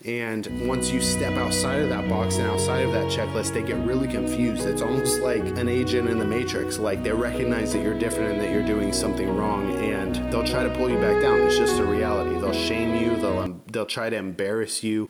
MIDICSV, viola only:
0, 0, Header, 1, 2, 480
1, 0, Start_track
1, 0, Key_signature, 5, "major"
1, 0, Tempo, 795756
1, 293, Time_signature, 4, 2, 24, 8
1, 1725, Tempo, 872093
1, 2685, Tempo, 806452
1, 3165, Tempo, 777202
1, 6045, Tempo, 835655
1, 6525, Tempo, 783290
1, 7485, Tempo, 818554
1, 8064, End_track
2, 0, Start_track
2, 0, Title_t, "Viola"
2, 0, Program_c, 0, 41
2, 296, Note_on_c, 0, 63, 36
2, 1239, Note_on_c, 0, 64, 46
2, 1249, Note_off_c, 0, 63, 0
2, 1719, Note_off_c, 0, 64, 0
2, 1722, Note_on_c, 0, 61, 61
2, 2199, Note_on_c, 0, 63, 52
2, 2208, Note_off_c, 0, 61, 0
2, 2679, Note_on_c, 0, 68, 60
2, 2687, Note_off_c, 0, 63, 0
2, 3160, Note_on_c, 0, 66, 50
2, 3169, Note_off_c, 0, 68, 0
2, 4113, Note_off_c, 0, 66, 0
2, 4116, Note_on_c, 0, 63, 59
2, 4600, Note_on_c, 0, 64, 55
2, 4610, Note_off_c, 0, 63, 0
2, 5559, Note_on_c, 0, 61, 64
2, 5569, Note_off_c, 0, 64, 0
2, 6041, Note_on_c, 0, 63, 69
2, 6050, Note_off_c, 0, 61, 0
2, 6521, Note_off_c, 0, 63, 0
2, 6524, Note_on_c, 0, 68, 83
2, 7003, Note_on_c, 0, 66, 68
2, 7013, Note_off_c, 0, 68, 0
2, 7474, Note_off_c, 0, 66, 0
2, 7477, Note_on_c, 0, 64, 68
2, 7956, Note_on_c, 0, 63, 65
2, 7965, Note_off_c, 0, 64, 0
2, 8064, Note_off_c, 0, 63, 0
2, 8064, End_track
0, 0, End_of_file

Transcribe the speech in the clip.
And once you step outside of that box and outside of that checklist, they get really confused. It's almost like an agent in the matrix. Like they recognize that you're different and that you're doing something wrong and they'll try to pull you back down. It's just a reality. They'll shame you, they'll, um, they'll try to embarrass you.